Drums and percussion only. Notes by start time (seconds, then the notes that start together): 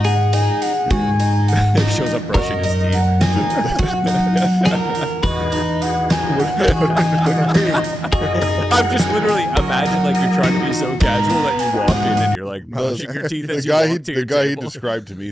0.04 closed hi-hat
0.33 closed hi-hat
0.62 closed hi-hat
0.91 kick, closed hi-hat
1.20 closed hi-hat
1.48 closed hi-hat
1.78 snare, closed hi-hat
2.06 closed hi-hat
2.35 kick, closed hi-hat
2.64 closed hi-hat
2.93 closed hi-hat
3.21 snare, closed hi-hat
3.50 closed hi-hat
3.79 kick, closed hi-hat
4.08 closed hi-hat
4.37 closed hi-hat
4.66 snare, closed hi-hat
4.95 closed hi-hat
5.24 kick, closed hi-hat
5.53 closed hi-hat
5.82 closed hi-hat
6.10 snare, closed hi-hat
6.40 closed hi-hat
6.68 kick, closed hi-hat
6.98 snare, closed hi-hat
7.26 closed hi-hat
7.55 snare, closed hi-hat
7.84 closed hi-hat
8.13 kick, closed hi-hat
8.42 closed hi-hat
8.71 closed hi-hat
8.99 snare, closed hi-hat
9.29 snare, closed hi-hat
9.57 kick, closed hi-hat
9.86 snare, closed hi-hat
10.15 closed hi-hat
10.43 snare, closed hi-hat
10.73 closed hi-hat
11.01 kick, crash
11.30 closed hi-hat
11.59 closed hi-hat
11.88 snare, closed hi-hat
12.17 closed hi-hat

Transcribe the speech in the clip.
Anyways, it shows up brushing his teeth. what, what, what do you mean? I'm just literally imagine like you're trying to be so casual that you walk in and you're like brushing your teeth the guy he the guy he described to me